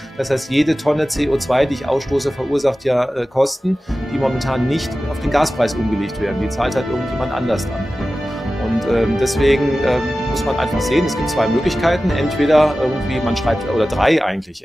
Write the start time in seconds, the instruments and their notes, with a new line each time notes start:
Already playing: french horn section E3 C4, pipe organ C4 E4 A4 E5, violin section E5
0.01 double bass section A1, cello section A2, viola section C4, violin section C5
0.12 cello section A2, viola section C4, violin section A4
0.23 double bass section A1, cello section A2, viola section C4, violin section E4
0.35 cello section A2, viola section C4, violin section A4
0.46 double bass section A1, cello section A2, viola section C4, violin section C5
0.57 cello section A2, viola section C4, violin section A4
0.69 double bass section A1, cello section A2, viola section C4, violin section E4
0.80 cello section A2, viola section C4, violin section A4
0.92 double bass section A1, cello section A2, viola section C4, violin section C5
1.15 double bass section E1, cello section E2, french horn section G3 B3, pipe organ B3 G4, violin section B3 E5, viola section B3, taiko
1.38 double bass section E1, cello section E2, viola section B3, violin section G4
1.49 cello section E2, viola section B3, violin section E4
1.61 double bass section E1, cello section E2, violin section B3, viola section B3, taiko
1.72 cello section E2, viola section B3, violin section E4
1.84 double bass section E1, cello section E2, viola section B3, violin section G4
1.95 cello section E2, viola section B3, violin section E4
2.06 double bass section E1, cello section E2, viola section B3, violin section B3, taiko
2.18 cello section E2, viola section B3, violin section E4
2.29 double bass section E1, cello section E2, viola section B3, violin section G4
3.87 double bass section D2, cello section D2, trombone section D3 A3, viola section D3 F3, pipe organ D4 F4 A4 D5, french horn section F4, violin section A4 D5 F5, trumpet section F5, taiko, tam-tam
4.00 cello section D2, viola section D3 A3
4.12 cello section D2, double bass section D2, viola section D3 D4
4.22 cello section D2, viola section D3 A3
4.34 cello section D2, double bass section D2, viola section D3 F3, taiko
4.46 taiko low
4.58 double bass section D2, cello section D2, viola section D3 D4
4.69 cello section D2, viola section D3 A3
4.80 double bass section D2, cello section D2, viola section D3 F3, french horn section E4, violin section E5, trumpet section E5, taiko
4.92 cello section D2, viola section D3 A3, french horn section D4, violin section D5, trumpet section D5, taiko low
5.03 cello section D2, double bass section D2, viola section D3 D4, taiko low
5.11 french horn section C4, trumpet section C5, violin section C5, taiko low
5.25 cello section D2, double bass section D2, viola section D3 F3, french horn section D4, trumpet section D5, violin section D5, taiko
5.37 cello section D2, viola section D3 A3
5.48 cello section D2, double bass section D2, viola section D3 D4
5.59 cello section D2, viola section D3 A3
5.70 cello section D2, double bass section D2, viola section D3 F3, french horn section A3, trumpet section A4, violin section A4, taiko
5.83 taiko low
5.94 double bass section D2, cello section D2, viola section D3 D4
6.05 cello section D2, viola section D3 A3
6.17 cello section D2, double bass section D2, viola section D3 F3, taiko
6.28 cello section D2, viola section D3 A3, taiko low
6.39 double bass section D2, cello section D2, viola section D3 D4, taiko low
6.51 taiko low
6.61 double bass section G1, cello section G2, trombone section D3 B3, viola section D3 G3, french horn section E4, pipe organ G4 B4, violin section B4 D5 E5, trumpet section E5, taiko
6.74 cello section G2, viola section D3 B3
6.85 double bass section G1, cello section G2, viola section D3 D4
6.97 cello section G2, viola section D3 B3
7.08 double bass section G1, cello section G2, viola section D3 G3, taiko
7.20 taiko low
7.31 double bass section G1, cello section G2, viola section D3 D4
7.43 cello section G2, viola section D3 B3
7.53 double bass section G1, cello section G2, viola section D3 G3, french horn section E4, trumpet section E5, violin section E5, taiko
7.65 cello section G2, viola section D3 B3, french horn section E4, trumpet section E5, violin section E5, taiko low
7.76 double bass section G1, cello section G2, viola section D3 D4, taiko low
7.83 french horn section E4, trumpet section E5, violin section E5
7.88 taiko low
7.98 double bass section G1, cello section G2, viola section D3 G3, french horn section D4, trumpet section D5, violin section D5, taiko
8.11 cello section G2, viola section D3 B3
8.22 double bass section G1, cello section G2, viola section D3 D4
8.33 cello section G2, viola section D3 B3
8.44 double bass section G1, cello section G2, viola section D3 G3, french horn section G3, trumpet section G4, violin section G4, taiko
8.57 taiko low
8.67 double bass section G1, cello section G2, viola section D3 D4, french horn section D4, trumpet section D5, violin section D5
8.79 cello section G2, viola section D3 B3
8.90 double bass section G1, cello section G2, viola section D3 G3, french horn section G4, trumpet section G5, violin section G5, taiko
9.01 cello section G2, viola section D3 B3, taiko low
9.13 double bass section G1, cello section G2, viola section D3 D4, taiko low
9.25 taiko low
9.34 cello section D2, double bass section D2, viola section D3 F3, trombone section F3 D4, pipe organ D4 F4 A4 D5, french horn section A4, violin section D5 F5 A5, trumpet section A5, taiko
9.47 cello section D2, viola section D3 A3
9.58 cello section D2, double bass section D2, viola section D3 D4
9.69 cello section D2, viola section D3 A3
9.80 cello section D2, double bass section D2, viola section D3 F3, taiko
9.92 taiko low
10.04 cello section D2, double bass section D2, viola section D3 D4
10.15 cello section D2, viola section D3 A3
10.27 cello section D2, double bass section D2, viola section D3 F3, taiko
10.38 cello section D2, viola section D3 A3, taiko low
10.49 double bass section D2, cello section D2, viola section D3 D4, taiko low
10.61 taiko low
10.71 double bass section D2, cello section D2, viola section D3 F3, french horn section B4, trumpet section B5, violin section B5, taiko
10.84 cello section D2, viola section D3 A3
10.95 cello section D2, double bass section D2, viola section D3 D4
11.06 cello section D2, viola section D3 A3
11.17 double bass section D2, cello section D2, viola section D3 F3, french horn section A4, trumpet section A5, violin section A5, taiko
11.29 taiko low
11.40 cello section D2, double bass section D2, viola section D3 D4
11.52 cello section D2, viola section D3 A3
11.63 cello section D2, double bass section D2, viola section D3 F3, french horn section F4, violin section F5, trumpet section F5, taiko
11.74 cello section D2, viola section D3 A3, taiko low
11.86 cello section D2, double bass section D2, viola section D3 D4, taiko low
11.97 taiko low
12.08 double bass section G1, cello section G2, viola section D3 G3, trombone section G3 D4, french horn section E4, pipe organ G4, violin section D5 E5 G5, trumpet section E5, taiko
12.21 cello section G2, viola section D3 B3
12.32 double bass section G1, cello section G2, viola section D3 D4
12.43 cello section G2, viola section D3 B3, taiko rim
12.54 double bass section G1, cello section G2, viola section D3 G3, french horn section D4, trumpet section D5, violin section D5, taiko
12.66 taiko low
12.77 double bass section G1, cello section G2, viola section D3 D4
12.89 cello section G2, viola section D3 B3
12.99 double bass section G1, cello section G2, viola section D3 G3, french horn section D4, trumpet section D5, violin section D5, taiko
13.11 cello section G2, viola section D3 B3, taiko low
13.23 double bass section G1, cello section G2, viola section D3 D4, taiko low
13.34 taiko low
13.45 double bass section G1, cello section G2, viola section D3 G3, french horn section B3, trumpet section B4, violin section B4, taiko
13.57 cello section G2, viola section D3 B3
13.68 double bass section G1, cello section G2, viola section D3 D4
13.80 cello section G2, viola section D3 B3
13.91 double bass section G1, cello section G2, viola section D3 G3, taiko
14.02 taiko low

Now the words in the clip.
Das heißt, jede Tonne CO2, die ich ausstoße, verursacht ja äh, Kosten, die momentan nicht auf den Gaspreis umgelegt werden. Die zahlt halt irgendjemand anders am Ende. Und ähm, deswegen ähm, muss man einfach sehen, es gibt zwei Möglichkeiten. Entweder irgendwie man schreibt, oder drei eigentlich.